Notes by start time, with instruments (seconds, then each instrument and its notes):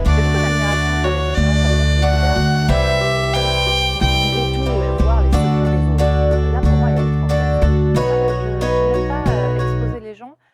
0.05 upright bass D2, twelve-string acoustic guitar D3 A3 D4 F#4, fiddle D5
0.38 twelve-string acoustic guitar A3 D4 F#4
0.71 twelve-string acoustic guitar D3 A3 D4 F#4
1.04 twelve-string acoustic guitar A3 D4 F#4, fiddle C#5
1.35 upright bass D2, twelve-string acoustic guitar D3 A3 D4 F#4, fiddle D5
1.69 twelve-string acoustic guitar A3 D4 F#4
2.02 twelve-string acoustic guitar D3 A3 D4 F#4, fiddle F#5
2.35 upright bass D2, twelve-string acoustic guitar A3 D4 F#4
2.68 upright bass C2, twelve-string acoustic guitar C3 E3 G3 C4 G4, fiddle E5
3.01 twelve-string acoustic guitar G3 C4 G4
3.33 twelve-string acoustic guitar C3 E3 G3 C4 G4, fiddle G5
3.67 twelve-string acoustic guitar G3 C4 G4
4.00 upright bass C2, twelve-string acoustic guitar E3 G3 C4 G4, fiddle G5
4.32 twelve-string acoustic guitar G3 C4 G4
4.66 twelve-string acoustic guitar C3 E3 G3 C4 G4
4.98 upright bass C2, twelve-string acoustic guitar G3 C4 G4
5.33 upright bass D2, twelve-string acoustic guitar D3 D4 F#4 A4
5.65 twelve-string acoustic guitar D4 F#4 A4
5.98 twelve-string acoustic guitar D3 D4 F#4 A4
6.31 twelve-string acoustic guitar D4 F#4 A4
6.63 upright bass D2, twelve-string acoustic guitar D3 D4 F#4 A4
6.96 twelve-string acoustic guitar D4 F#4 A4
7.29 twelve-string acoustic guitar D3 D4 F#4 A4
7.62 upright bass D2, twelve-string acoustic guitar D4 F#4 A4
7.94 upright bass B1, twelve-string acoustic guitar B3 D#4 F#4 C#5
8.28 twelve-string acoustic guitar D#4 F#4 C#5
8.61 twelve-string acoustic guitar B3 D#4 F#4 C#5
8.94 twelve-string acoustic guitar D#4 F#4 C#5
9.26 upright bass B1, twelve-string acoustic guitar B3 D#4 F#4 C#5
9.59 twelve-string acoustic guitar D#4 F#4 C#5